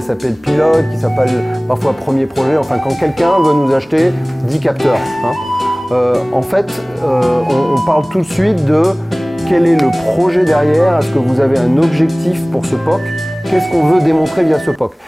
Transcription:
Already playing: upright bass D2, nylon-string guitar D3 B3 F#4 A4
0.20 closed hi-hat
0.46 nylon-string guitar B3 F#4 A4, flute D5, kick, cross-stick, closed hi-hat
0.73 upright bass A1, nylon-string guitar A2, kick, closed hi-hat
1.00 flute F#5, closed hi-hat
1.27 nylon-string guitar B3 F#4 A4, cross-stick, closed hi-hat
1.54 closed hi-hat
1.81 upright bass G1, nylon-string guitar G3 B3 F4 A4, kick, closed hi-hat
2.09 closed hi-hat
2.36 nylon-string guitar B3 F4 A4, cross-stick, closed hi-hat
2.63 kick, closed hi-hat
2.68 flute G5
2.90 upright bass D2, nylon-string guitar D3, kick, closed hi-hat
3.17 nylon-string guitar B3 F4 A4, cross-stick, closed hi-hat
3.21 flute B5
3.44 closed hi-hat
3.70 kick, closed hi-hat
3.97 upright bass C2, nylon-string guitar C3 B3 E4 G4, kick, cross-stick, closed hi-hat
4.25 closed hi-hat
4.51 closed hi-hat
4.79 nylon-string guitar B3 E4 G4, flute A5, kick, cross-stick, closed hi-hat
5.05 upright bass G2, nylon-string guitar G2, kick, closed hi-hat
5.33 flute B5, closed hi-hat
5.60 nylon-string guitar B3 E4 G4, cross-stick, closed hi-hat
5.87 closed hi-hat
6.14 upright bass B1, nylon-string guitar B2 A3 D4 F#4, kick, closed hi-hat
6.42 closed hi-hat
6.68 nylon-string guitar A3 D4 F#4, cross-stick, closed hi-hat
6.96 flute G#5, kick, closed hi-hat
7.21 upright bass E2, nylon-string guitar E3 G#3 D4 F4, kick, closed hi-hat
7.49 nylon-string guitar G#3 D4 F4, flute B5, cross-stick, closed hi-hat
7.77 closed hi-hat
8.03 kick, closed hi-hat
8.30 upright bass A1, nylon-string guitar A2 G3 C4 E4, kick, cross-stick, closed hi-hat
8.57 closed hi-hat
8.84 closed hi-hat
9.11 nylon-string guitar G3 C4 E4, kick, cross-stick, closed hi-hat
9.38 upright bass E2, nylon-string guitar E3, kick, closed hi-hat
9.43 flute G5
9.66 closed hi-hat
9.70 flute F#5
9.93 nylon-string guitar G3 C4 E4, cross-stick, closed hi-hat
9.98 flute E5
10.20 closed hi-hat
10.25 flute D5
10.46 upright bass A1, nylon-string guitar A2 G3 C4 E4, kick, closed hi-hat
10.52 flute C5
10.74 flute G4, closed hi-hat
11.01 nylon-string guitar G3 C4 E4, cross-stick, closed hi-hat
11.28 kick, closed hi-hat
11.55 upright bass E2, nylon-string guitar E3, kick, closed hi-hat
11.82 nylon-string guitar G3 C4 E4, cross-stick, closed hi-hat
12.09 closed hi-hat
12.36 kick, closed hi-hat
12.63 upright bass A1, nylon-string guitar A2 G3 C4 E4, kick, cross-stick, closed hi-hat
12.68 flute C5
12.91 closed hi-hat
12.95 flute D5
13.18 closed hi-hat
13.44 nylon-string guitar G3 C4 E4, kick, cross-stick, closed hi-hat
13.49 flute F#5
13.71 upright bass E2, nylon-string guitar E3, kick, closed hi-hat
13.75 flute F#5
14.00 flute E5, closed hi-hat
14.24 nylon-string guitar G3 C4 E4, cross-stick, closed hi-hat
14.53 flute D5, kick, closed hi-hat

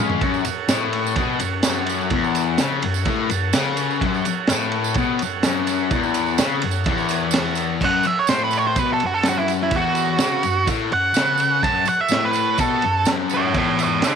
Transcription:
Already playing: transistor combo organ G#4 C#5 F5
0.00 distorted electric guitar C#3 G#3 C#4
0.10 floor tom
0.21 distorted electric guitar F#2, transistor combo organ A4 C#5 F#5, kick, ride
0.34 tambourine
0.45 muted distorted electric guitar stroke, ride, tambourine
0.68 distorted electric guitar A2, snare, ride, tambourine
0.93 ride
1.07 tambourine
1.16 distorted electric guitar B2, kick, ride, tambourine
1.40 distorted electric guitar F#2, ride, tambourine
1.63 distorted electric guitar F#2, snare, ride, tambourine
1.86 ride, tambourine
2.01 tambourine
2.10 distorted electric guitar E2, kick, ride
2.24 tambourine
2.35 ride, tambourine
2.58 distorted electric guitar C#3, snare, ride, tambourine
2.82 distorted electric guitar F#2, ride
2.94 tambourine
3.05 distorted electric guitar A2, kick, ride
3.30 distorted electric guitar F#2, transistor combo organ A5, ride, tambourine
3.53 distorted electric guitar C#3, transistor combo organ F#5, snare, ride, tambourine
3.77 transistor combo organ F#5, ride, tambourine
3.90 tambourine
3.99 distorted electric guitar F#2, transistor combo organ A4 C#5 F#5, kick, ride
4.14 tambourine
4.25 muted distorted electric guitar stroke, ride, tambourine
4.47 distorted electric guitar A2, snare, ride, tambourine
4.72 ride
4.84 tambourine
4.94 distorted electric guitar B2, kick, ride, tambourine
5.19 ride, tambourine
5.23 distorted electric guitar F#2
5.43 distorted electric guitar F#2, snare, ride, tambourine
5.67 ride, tambourine
5.78 tambourine
5.91 distorted electric guitar E2, kick, ride, tambourine
6.03 tambourine
6.14 ride, tambourine
6.26 tambourine
6.38 distorted electric guitar C#3, snare, ride, tambourine
6.61 distorted electric guitar F#2, ride, tambourine
6.71 tambourine
6.84 distorted electric guitar E2, kick, ride, tambourine
6.98 tambourine
7.08 transistor combo organ G#5, ride, tambourine
7.31 transistor combo organ F#5, snare, ride, tambourine
7.55 transistor combo organ E5, ride, tambourine
7.80 distorted electric guitar F#2, transistor combo organ A4 C#5 F#5, kick, crash, tambourine
7.85 lead electric guitar F#5
8.03 lead electric guitar E5, muted distorted electric guitar stroke, ride, tambourine
8.19 lead electric guitar C#5
8.27 distorted electric guitar A2, lead electric guitar C5, snare, ride, tambourine
8.44 lead electric guitar B4
8.51 ride, tambourine
8.57 lead electric guitar C#5
8.67 lead electric guitar C5
8.76 distorted electric guitar B2, lead electric guitar B4, kick, ride, tambourine
8.94 lead electric guitar A4
9.00 distorted electric guitar F#2, ride
9.06 lead electric guitar F#4
9.14 lead electric guitar A4
9.23 distorted electric guitar F#2, snare, ride, tambourine
9.29 lead electric guitar F#4
9.38 lead electric guitar E4
9.48 ride, tambourine
9.63 lead electric guitar E4
9.71 distorted electric guitar E2, kick, ride, tambourine
9.76 lead electric guitar F#4
9.95 ride, tambourine
10.18 distorted electric guitar C#3, snare, ride, tambourine
10.43 distorted electric guitar F#2, ride, tambourine
10.67 distorted electric guitar A2, kick, ride, tambourine
10.91 distorted electric guitar F#2, lead electric guitar F#5, ride
11.14 distorted electric guitar C#3, snare, ride, tambourine
11.38 ride, tambourine
11.63 distorted electric guitar F#2, transistor combo organ A4 C#5 F#5, lead electric guitar A5, kick, ride, tambourine
11.85 lead electric guitar F#5, muted distorted electric guitar stroke, ride, tambourine
12.01 lead electric guitar E5
12.08 distorted electric guitar A2, snare, ride, tambourine
12.25 lead electric guitar B4
12.33 ride, tambourine
12.58 distorted electric guitar B2, lead electric guitar A4, kick, ride, tambourine
12.82 distorted electric guitar F#2, ride
13.05 distorted electric guitar F#2, snare, ride, tambourine
13.30 ride, tambourine
13.34 lead electric guitar C#5 E5
13.54 distorted electric guitar E2, lead electric guitar E5, kick, ride
13.58 lead electric guitar C#5
13.79 ride, tambourine
13.83 lead electric guitar C#5 E5
14.02 distorted electric guitar C#3, snare, ride, tambourine
14.07 lead electric guitar A4 F#5

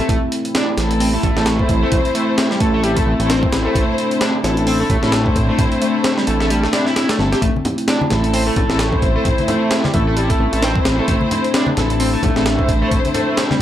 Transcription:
Already playing: analog synth pad A3 C4
0.09 analog synth bass A1, analog synth lead A3, analog synth pad E4, kick, closed hi-hat
0.32 closed hi-hat
0.45 closed hi-hat
0.55 analog synth lead D4, snare, closed hi-hat
0.77 analog synth bass A1, string section A3 C4 E4 A4, snare, closed hi-hat
0.91 closed hi-hat
1.00 analog synth lead C4, open hi-hat
1.13 analog synth lead A3
1.23 analog synth bass A1, analog synth lead A3, kick, closed hi-hat
1.36 analog synth bass A1, string section A3 C4 E4 A4, snare
1.46 snare, closed hi-hat
1.59 string section A3 C4 E4 C5, kick
1.69 analog synth bass A1, kick, closed hi-hat
1.82 analog synth lead A3
1.92 analog synth bass A1, kick, closed hi-hat
2.05 closed hi-hat
2.15 analog synth lead A3, closed hi-hat
2.38 snare, closed hi-hat
2.51 analog synth lead G3, snare
2.60 analog synth bass A1, analog synth lead A3, string section A3 C4 E4 A4, kick, closed hi-hat
2.74 analog synth lead A3
2.83 analog synth lead G3, closed hi-hat
2.97 analog synth lead A3, kick, closed hi-hat
3.06 analog synth bass A1
3.20 analog synth bass A1, analog synth lead A3, string section A3 C4 E4 A4, closed hi-hat
3.29 analog synth lead C4, snare, closed hi-hat
3.43 string section A3 C4 E4 C5, kick
3.52 analog synth bass A1, snare, closed hi-hat
3.65 analog synth lead A3
3.75 analog synth bass A1, analog synth lead A3, analog synth pad D4, kick, closed hi-hat
3.98 closed hi-hat
4.11 closed hi-hat
4.21 analog synth lead D4, snare, closed hi-hat
4.44 analog synth bass A1, string section A3 C4 E4 A4, snare, closed hi-hat
4.57 closed hi-hat
4.67 analog synth lead C4, open hi-hat
4.80 analog synth lead A3
4.90 analog synth bass A1, analog synth lead A3, kick, closed hi-hat
5.03 analog synth bass A1, string section A3 C4 E4 A4, snare
5.12 snare, closed hi-hat
5.26 string section A3 C4 E4 C5, kick
5.36 analog synth bass A1, kick, closed hi-hat
5.49 analog synth lead A3
5.59 analog synth bass A1, kick, closed hi-hat
5.72 closed hi-hat
5.82 analog synth lead A3, closed hi-hat
6.04 snare, closed hi-hat
6.17 analog synth lead G3, snare
6.27 analog synth bass A1, analog synth lead A3, string section A3 C4 E4 A4, closed hi-hat
6.40 analog synth lead A3, snare
6.50 analog synth lead G3, closed hi-hat
6.63 analog synth lead A3, snare
6.73 string section A3 C4 E4 G4, analog synth lead D4, snare, closed hi-hat
6.86 analog synth lead E4, snare
6.96 analog synth lead E4, snare, closed hi-hat
7.09 analog synth lead A3, snare, closed hi-hat
7.19 analog synth bass G1, string section A3 C4 E4 A4, snare
7.32 analog synth lead G4, snare, closed hi-hat
7.41 analog synth bass A1, analog synth lead A3, analog synth pad E4, kick, closed hi-hat
7.56 high conga
7.65 closed hi-hat, low conga
7.78 closed hi-hat
7.88 analog synth lead D4, snare, closed hi-hat
8.01 high conga
8.10 analog synth bass A1, string section A3 C4 E4 A4, snare, closed hi-hat, low conga
8.24 closed hi-hat
8.34 analog synth lead C4, open hi-hat
8.47 analog synth lead A3
8.56 analog synth bass A1, analog synth lead A3, kick, closed hi-hat, low conga
8.70 analog synth bass A1, string section A3 C4 E4 A4, snare
8.79 snare, closed hi-hat
8.93 string section A3 C4 E4 C5, kick
9.02 analog synth bass A1, kick, closed hi-hat
9.16 analog synth lead A3
9.25 analog synth bass A1, kick, closed hi-hat
9.38 closed hi-hat, high conga
9.48 analog synth lead A3, closed hi-hat, low conga
9.71 snare, closed hi-hat
9.84 analog synth lead G3, snare, high conga
9.94 analog synth bass A1, analog synth lead A3, string section A3 C4 E4 A4, kick, closed hi-hat, low conga
10.07 analog synth lead A3
10.17 analog synth lead G3, closed hi-hat
10.30 analog synth lead A3, kick, closed hi-hat
10.39 analog synth bass A1
10.52 analog synth bass A1, string section A3 C4 E4 A4, analog synth lead A3, closed hi-hat
10.62 analog synth lead C4, snare, closed hi-hat
10.75 string section A3 C4 E4 C5, kick
10.85 analog synth bass A1, snare, closed hi-hat
10.99 analog synth lead A3
11.08 analog synth bass A1, analog synth lead A3, analog synth pad D4, kick, closed hi-hat
11.21 high conga
11.31 closed hi-hat, low conga
11.44 closed hi-hat
11.54 analog synth lead D4, snare, closed hi-hat
11.67 high conga
11.77 analog synth bass A1, string section A3 C4 E4 A4, snare, closed hi-hat, low conga
11.90 closed hi-hat
12.00 analog synth lead C4, open hi-hat
12.13 analog synth lead A3
12.23 analog synth bass A1, analog synth lead A3, kick, closed hi-hat, low conga
12.36 analog synth bass A1, string section A3 C4 E4 A4, snare
12.46 snare, closed hi-hat
12.59 string section A3 C4 E4 C5, kick
12.68 analog synth bass A1, kick, closed hi-hat
12.82 analog synth lead A3
12.91 analog synth bass A1, kick, closed hi-hat
13.05 closed hi-hat, high conga
13.14 analog synth lead A3, closed hi-hat, low conga
13.37 snare, closed hi-hat
13.50 analog synth lead G3, snare, high conga

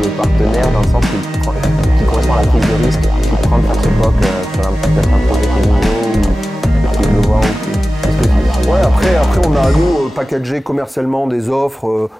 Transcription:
Already playing: supersaw synth D#3 D#4 C#5, cello G3
0.03 open hi-hat
0.23 wobble bass G#1, cello G3, supersaw synth D#5, kick, closed hi-hat
0.43 wobble bass G#1
0.54 cello G3, closed hi-hat
0.63 wobble bass D#1, closed hi-hat
0.83 kick, open hi-hat
0.94 cello G3
1.03 snare, clap, closed hi-hat
1.23 cello D#3, closed hi-hat
1.34 kick, closed hi-hat
1.43 closed hi-hat
1.54 cello C#3
1.63 wobble bass G#1, open hi-hat
1.83 wobble bass B1, cello D#3, kick, closed hi-hat
2.14 cello D#3, closed hi-hat
2.23 closed hi-hat
2.43 kick, open hi-hat
2.54 cello D#3
2.63 wobble bass G#1, snare, clap, closed hi-hat
2.83 wobble bass G#1, cello D#3, closed hi-hat
2.94 kick, closed hi-hat
3.03 wobble bass G#1, closed hi-hat
3.14 cello B2
3.23 open hi-hat
3.43 wobble bass G#1, cello G#3, supersaw synth C#5, kick, closed hi-hat
3.64 wobble bass G#1
3.74 cello G#3, closed hi-hat
3.83 wobble bass D#1, closed hi-hat
4.03 kick, open hi-hat
4.14 cello G#3
4.23 snare, clap, closed hi-hat
4.43 cello D#3, closed hi-hat
4.54 kick, closed hi-hat
4.63 closed hi-hat
4.74 cello D#3
4.83 wobble bass G#1, open hi-hat
5.03 wobble bass B1, cello B3, kick, closed hi-hat
5.34 cello B3, closed hi-hat
5.43 closed hi-hat
5.63 kick, open hi-hat
5.74 cello B3
5.83 wobble bass D#1, snare, clap, closed hi-hat
6.03 cello G#3, closed hi-hat
6.14 wobble bass D#1, kick, closed hi-hat
6.23 closed hi-hat
6.34 cello G3
6.43 open hi-hat
6.63 wobble bass G#1, cello A#3, supersaw synth D#5, kick, closed hi-hat
6.83 wobble bass G#1
6.94 cello A#3, closed hi-hat
7.03 wobble bass D#1, closed hi-hat
7.23 kick, open hi-hat
7.34 cello A#3
7.43 snare, clap, closed hi-hat
7.63 cello G3, closed hi-hat
7.74 kick, closed hi-hat
7.83 closed hi-hat
7.94 cello D#3
8.03 wobble bass G#1, open hi-hat
8.23 wobble bass B1, cello G#3, kick, closed hi-hat
8.54 cello G#3, closed hi-hat
8.63 closed hi-hat
8.83 kick, open hi-hat
8.94 cello G#3
9.03 wobble bass B1, snare, clap, closed hi-hat
9.23 cello G3, closed hi-hat
9.34 kick, closed hi-hat
9.43 wobble bass G#1, closed hi-hat
9.54 cello D#3, snare
9.63 wobble bass G#1, cello D#3, supersaw synth G#3 G#4 B4 D#5, kick, crash
9.74 zap

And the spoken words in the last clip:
le partenaire dans le sens où il prend, qui correspond à la prise de risque qu'il prend de faire ce POC sur peut-être un projet qui est nouveau ou qui est innovant ou est-ce que Ouais, après, après, on a à nous packagé commercialement des offres,